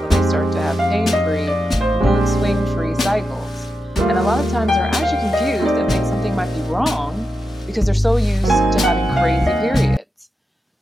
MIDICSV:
0, 0, Header, 1, 4, 480
1, 0, Start_track
1, 0, Tempo, 963082
1, 54, Time_signature, 4, 2, 24, 8
1, 4968, End_track
2, 0, Start_track
2, 0, Title_t, "Upright piano"
2, 0, Program_c, 0, 0
2, 0, Control_c, 0, 64, 127
2, 0, Note_on_c, 0, 58, 39
2, 0, Note_on_c, 0, 62, 37
2, 0, Note_on_c, 0, 67, 47
2, 0, Note_on_c, 0, 70, 52
2, 0, Note_on_c, 0, 72, 41
2, 0, Note_on_c, 0, 74, 39
2, 51, Note_off_c, 0, 67, 0
2, 51, Note_on_c, 0, 63, 42
2, 52, Note_on_c, 0, 60, 45
2, 53, Note_on_c, 0, 56, 48
2, 55, Note_off_c, 0, 58, 0
2, 58, Note_off_c, 0, 62, 0
2, 59, Note_on_c, 0, 67, 50
2, 61, Control_c, 0, 64, 0
2, 62, Note_off_c, 0, 70, 0
2, 64, Note_off_c, 0, 72, 0
2, 64, Note_off_c, 0, 74, 0
2, 154, Control_c, 0, 64, 127
2, 393, Note_on_c, 0, 77, 67
2, 538, Note_off_c, 0, 77, 0
2, 562, Note_on_c, 0, 75, 68
2, 703, Note_off_c, 0, 75, 0
2, 733, Note_on_c, 0, 74, 67
2, 869, Note_off_c, 0, 74, 0
2, 900, Note_on_c, 0, 72, 63
2, 990, Note_off_c, 0, 56, 0
2, 998, Note_on_c, 0, 56, 49
2, 1000, Note_off_c, 0, 60, 0
2, 1007, Note_on_c, 0, 60, 41
2, 1011, Note_off_c, 0, 63, 0
2, 1015, Note_off_c, 0, 67, 0
2, 1017, Note_on_c, 0, 62, 45
2, 1020, Control_c, 0, 64, 0
2, 1028, Note_on_c, 0, 67, 55
2, 1117, Control_c, 0, 64, 127
2, 1337, Note_off_c, 0, 72, 0
2, 1968, Note_off_c, 0, 56, 0
2, 1972, Note_off_c, 0, 60, 0
2, 1975, Note_on_c, 0, 55, 51
2, 1977, Note_off_c, 0, 62, 0
2, 1980, Note_on_c, 0, 57, 45
2, 1981, Control_c, 0, 64, 0
2, 1982, Note_off_c, 0, 67, 0
2, 1987, Note_on_c, 0, 58, 46
2, 1995, Note_on_c, 0, 65, 53
2, 2083, Control_c, 0, 64, 127
2, 2334, Note_on_c, 0, 79, 86
2, 2471, Note_off_c, 0, 79, 0
2, 2504, Note_on_c, 0, 77, 62
2, 2636, Note_off_c, 0, 77, 0
2, 2657, Note_on_c, 0, 75, 64
2, 2781, Note_off_c, 0, 57, 0
2, 2789, Note_on_c, 0, 57, 42
2, 2793, Note_off_c, 0, 75, 0
2, 2799, Note_on_c, 0, 60, 39
2, 2806, Note_on_c, 0, 63, 48
2, 2818, Note_on_c, 0, 74, 63
2, 3258, Note_off_c, 0, 74, 0
2, 3897, Note_off_c, 0, 55, 0
2, 3899, Note_off_c, 0, 57, 0
2, 3902, Control_c, 0, 64, 0
2, 3903, Note_off_c, 0, 58, 0
2, 3904, Note_off_c, 0, 60, 0
2, 3907, Note_off_c, 0, 65, 0
2, 3908, Note_off_c, 0, 63, 0
2, 4006, Control_c, 0, 64, 127
2, 4204, Note_on_c, 0, 54, 47
2, 4223, Note_on_c, 0, 58, 43
2, 4234, Note_on_c, 0, 80, 86
2, 4237, Note_on_c, 0, 60, 46
2, 4259, Note_on_c, 0, 63, 50
2, 4381, Note_off_c, 0, 80, 0
2, 4403, Note_on_c, 0, 78, 75
2, 4545, Note_off_c, 0, 78, 0
2, 4567, Note_on_c, 0, 77, 79
2, 4708, Note_off_c, 0, 77, 0
2, 4717, Note_on_c, 0, 75, 60
2, 4968, Note_off_c, 0, 54, 0
2, 4968, Note_off_c, 0, 58, 0
2, 4968, Note_off_c, 0, 60, 0
2, 4968, Note_off_c, 0, 63, 0
2, 4968, Note_off_c, 0, 75, 0
2, 4968, End_track
3, 0, Start_track
3, 0, Title_t, "Upright bass"
3, 0, Program_c, 1, 32
3, 55, Note_on_c, 1, 41, 69
3, 839, Note_off_c, 1, 41, 0
3, 858, Note_on_c, 1, 33, 54
3, 1001, Note_off_c, 1, 33, 0
3, 1013, Note_on_c, 1, 34, 66
3, 1955, Note_off_c, 1, 34, 0
3, 1975, Note_on_c, 1, 39, 68
3, 2917, Note_off_c, 1, 39, 0
3, 2932, Note_on_c, 1, 34, 69
3, 3874, Note_off_c, 1, 34, 0
3, 3894, Note_on_c, 1, 32, 64
3, 4516, Note_off_c, 1, 32, 0
3, 4533, Note_on_c, 1, 36, 52
3, 4683, Note_off_c, 1, 36, 0
3, 4693, Note_on_c, 1, 39, 63
3, 4844, Note_off_c, 1, 39, 0
3, 4855, Note_on_c, 1, 36, 68
3, 4968, Note_off_c, 1, 36, 0
3, 4968, End_track
4, 0, Start_track
4, 0, Title_t, "Drums"
4, 51, Note_on_c, 9, 25, 31
4, 51, Note_on_c, 9, 38, 25
4, 101, Note_off_c, 9, 38, 0
4, 528, Note_off_c, 9, 25, 0
4, 528, Note_on_c, 9, 25, 28
4, 528, Note_on_c, 9, 38, 40
4, 528, Note_on_c, 9, 44, 48
4, 578, Note_off_c, 9, 38, 0
4, 578, Note_off_c, 9, 44, 0
4, 849, Note_on_c, 9, 38, 23
4, 899, Note_off_c, 9, 38, 0
4, 1009, Note_off_c, 9, 25, 0
4, 1009, Note_on_c, 9, 25, 31
4, 1490, Note_off_c, 9, 25, 0
4, 1490, Note_on_c, 9, 25, 35
4, 1490, Note_on_c, 9, 38, 45
4, 1490, Note_on_c, 9, 44, 48
4, 1540, Note_off_c, 9, 38, 0
4, 1540, Note_off_c, 9, 44, 0
4, 1972, Note_off_c, 9, 25, 0
4, 1972, Note_on_c, 9, 25, 36
4, 1972, Note_on_c, 9, 38, 26
4, 2022, Note_off_c, 9, 38, 0
4, 2455, Note_off_c, 9, 25, 0
4, 2455, Note_on_c, 9, 25, 37
4, 2455, Note_on_c, 9, 38, 42
4, 2455, Note_on_c, 9, 44, 47
4, 2505, Note_off_c, 9, 38, 0
4, 2505, Note_off_c, 9, 44, 0
4, 2936, Note_off_c, 9, 25, 0
4, 2936, Note_on_c, 9, 25, 38
4, 2936, Note_on_c, 9, 38, 26
4, 2986, Note_off_c, 9, 38, 0
4, 3418, Note_off_c, 9, 25, 0
4, 3418, Note_on_c, 9, 25, 36
4, 3418, Note_on_c, 9, 38, 43
4, 3418, Note_on_c, 9, 44, 54
4, 3468, Note_off_c, 9, 38, 0
4, 3468, Note_off_c, 9, 44, 0
4, 3898, Note_off_c, 9, 25, 0
4, 3898, Note_on_c, 9, 25, 32
4, 4375, Note_off_c, 9, 25, 0
4, 4375, Note_on_c, 9, 25, 34
4, 4375, Note_on_c, 9, 38, 43
4, 4375, Note_on_c, 9, 44, 58
4, 4425, Note_off_c, 9, 38, 0
4, 4425, Note_off_c, 9, 44, 0
4, 4860, Note_off_c, 9, 25, 0
4, 4860, Note_on_c, 9, 25, 36
4, 4860, Note_on_c, 9, 38, 26
4, 4910, Note_off_c, 9, 38, 0
4, 4968, Note_off_c, 9, 25, 0
4, 4968, End_track
0, 0, End_of_file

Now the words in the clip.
when they start to have pain free, mood swing free cycles. And a lot of times they're actually confused and think something might be wrong because they're so used to having crazy periods.